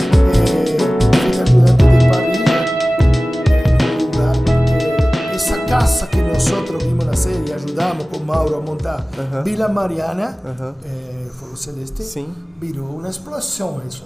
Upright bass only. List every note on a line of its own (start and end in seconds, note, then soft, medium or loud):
0.33 0.43 A1 medium
1.00 1.10 A1 loud
1.46 1.72 B1 medium
1.80 2.05 E1 loud
3.00 3.10 E1 medium
3.65 3.76 E1 medium
4.13 4.39 B1 medium
4.46 4.72 E1 loud
5.66 5.77 E1 medium
6.33 6.43 E1 medium
6.80 7.05 E1 medium
7.13 7.39 A1 loud
8.34 8.44 A1 medium
8.99 9.09 A1 medium
9.46 9.72 E1 medium
9.80 10.05 A1 loud
11.00 11.10 A1 medium
11.66 11.77 A1 medium
12.13 12.39 E1 medium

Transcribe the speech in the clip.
É, fui de ajudante de parrilla em um lugar. Eh, essa casa que nós vimos nascer e ajudamos com Mauro a montar, uh -huh. Vila Mariana, uh -huh. eh, Fogo Celeste, Sim. virou uma explosão isso.